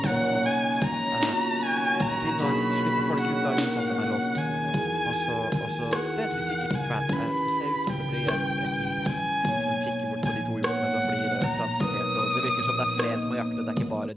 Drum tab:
HH |x-xx-x|x-xx-x|xxxxxx|xxxxxx|
SD |---o--|---o--|---r--|---r--|
BD |o-o--o|------|o-o--o|o-o--o|

HH |xxxxxx|xxxxxx|
SD |---r--|---r--|
BD |o-o--o|o----o|